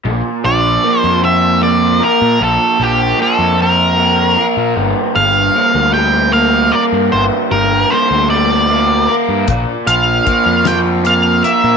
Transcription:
0.05 0.21 A#1 medium
0.05 2.02 A#2 medium
0.44 0.77 A#1 medium
0.44 1.21 F3 medium
0.44 0.99 D5 loud
0.83 1.61 A#3 medium
0.99 1.20 C5 loud
1.04 2.00 F2 medium
1.22 2.78 F3 medium
1.22 1.61 E5 loud
1.61 3.18 A#3 medium
1.61 2.03 D5 medium
2.00 4.37 A#4 medium
2.00 2.43 A#4 medium
2.21 2.38 A#2 medium
2.40 2.57 A#1 medium
2.40 4.37 A#2 medium
2.44 2.83 A4 medium
2.79 3.12 A#1 medium
2.79 3.57 F3 medium
2.83 3.18 G4 medium
3.18 3.97 A#3 medium
3.18 3.61 A4 medium
3.39 4.35 F2 medium
3.58 4.77 F3 medium
3.62 4.45 A#4 medium
3.97 5.54 A#3 medium
4.37 6.73 A#4 medium
4.57 4.73 A#2 medium
4.76 4.93 G1 medium
4.76 6.73 G2 medium
5.16 5.48 G1 medium
5.16 5.92 G3 medium
5.16 5.93 F5 medium
5.55 6.33 A#3 medium
5.75 6.71 D2 medium
5.93 7.50 G3 medium
5.93 6.33 G5 medium
6.33 7.90 A#3 medium
6.33 6.74 F5 medium
6.72 9.08 A#4 medium
6.72 6.83 D5 medium
6.92 7.09 G2 medium
7.12 7.29 G1 medium
7.12 9.08 G2 medium
7.12 7.23 C5 medium
7.51 7.84 G1 medium
7.51 8.28 G3 medium
7.51 7.92 A#4 medium
7.90 8.68 A#3 medium
7.90 8.30 C5 medium
8.11 9.07 D2 medium
8.29 9.47 G3 medium
8.29 9.14 D5 medium
8.69 10.25 A#3 medium
9.08 11.43 A#4 medium
9.29 9.44 G2 medium
9.47 9.64 A#1 medium
9.47 11.43 A#2 medium
9.47 kick loud
9.47 closed hi-hat medium
9.87 10.19 A#1 medium
9.87 10.64 F3 medium
9.87 10.68 F5 medium
9.87 closed hi-hat medium
10.25 11.02 A#3 medium
10.25 kick medium
10.25 closed hi-hat soft
10.46 11.42 F2 medium
10.65 11.76 F3 medium
10.65 10.78 G5 medium
10.65 snare loud
10.65 closed hi-hat medium
11.03 11.76 A#3 medium
11.03 11.42 F5 medium
11.03 closed hi-hat medium
11.43 11.76 A#4 medium
11.43 11.76 E5 medium
11.43 closed hi-hat medium
11.64 11.76 A#2 medium

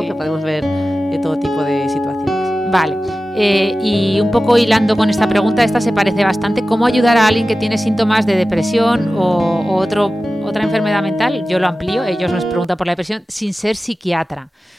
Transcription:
0.00 0.59 G#2 medium
0.00 0.58 F3 medium
0.00 0.23 C#4 medium
0.24 0.62 D#4 medium
0.62 3.88 F#2 medium
0.62 2.27 C#4 medium
1.45 2.27 G#4 loud
2.27 3.88 F#3 medium
2.27 3.07 F#4 loud
3.08 3.92 F#4 medium
3.53 4.14 C#4 medium
3.92 7.24 G#2 medium
3.92 5.58 D#3 soft
3.92 6.88 G#3 soft
3.92 5.17 G#4 soft
4.14 4.34 D#4 medium
4.34 4.76 C#4 medium
4.76 4.97 C4 loud
4.98 6.88 D#4 medium
5.18 5.60 F#4 medium
5.59 8.96 D#3 medium
5.59 6.44 G#4 medium
6.45 7.24 G#4 soft
6.89 9.80 G#3 soft
6.89 7.30 A#3 medium
7.30 10.58 G#2 medium
7.30 8.56 C4 medium
8.57 8.95 D#4 medium
8.95 10.61 D#3 medium
8.95 9.38 C#4 medium
9.40 10.22 C4 medium
9.82 10.63 G#3 soft
10.24 10.62 C#4 medium
10.62 12.64 D#3 medium
10.62 12.64 D#4 medium
11.88 12.28 F#4 medium
12.28 12.64 A#3 medium
12.28 12.64 F4 medium

